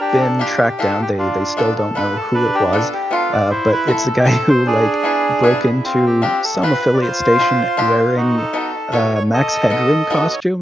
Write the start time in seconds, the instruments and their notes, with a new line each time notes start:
0.00 bandoneon D4 G4
0.21 bandoneon A4
0.39 five-string banjo A#3 D4 F4 G4, bandoneon G4
0.60 bandoneon G4
0.79 five-string banjo A#3 D4 F4 G4, bandoneon A4
1.01 bandoneon G4
1.18 bandoneon D4 F4
1.39 bandoneon F4
1.57 five-string banjo B3 D4 F4 A4, bandoneon A4
1.78 bandoneon A4
1.95 five-string banjo B3 D4 F4 A4, bandoneon B4
2.16 bandoneon A4
2.34 bandoneon D4 B4
2.55 bandoneon G4
2.73 five-string banjo B3 D4 F4 A4, bandoneon A4
2.93 bandoneon G4
3.11 five-string banjo B3 D4 F4 A4, bandoneon F4
3.32 bandoneon D5
3.50 bandoneon E4 C5
3.72 bandoneon B4
3.87 five-string banjo A3 C4 E4 A4, bandoneon A4
4.19 bandoneon G4
4.25 five-string banjo A3 C4 E4 A4, bandoneon A4
4.49 bandoneon C5
4.66 bandoneon D4 G#4
5.03 five-string banjo B3 D4 E4 G#4
5.43 five-string banjo B3 D4 E4 G#4
5.67 bandoneon E4
5.84 bandoneon C4 F4
6.06 bandoneon G4
6.22 five-string banjo C4 D4 F4 G4, bandoneon G4
6.44 bandoneon A4
6.62 five-string banjo C4 D4 F4 G4, bandoneon B4
6.94 bandoneon D5
7.01 bandoneon F4 C5
7.39 five-string banjo C4 D4 F4 G4
7.77 five-string banjo C4 D4 F4 G4
7.99 bandoneon F4
8.17 bandoneon D#4 F#4
8.37 bandoneon A4
8.53 five-string banjo B3 D#4 F#4 A4, bandoneon A4
8.92 five-string banjo B3 D#4 F#4 A4, bandoneon C#5
9.15 bandoneon C#5
9.33 bandoneon A4 D#5
9.70 five-string banjo B3 D#4 F#4 A4
10.10 five-string banjo B3 D#4 F#4 A4
10.33 bandoneon C#5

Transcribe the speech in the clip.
been tracked down. They they still don't know who it was. Uh, but it's a guy who like broke into some affiliate station wearing a Max Headroom costume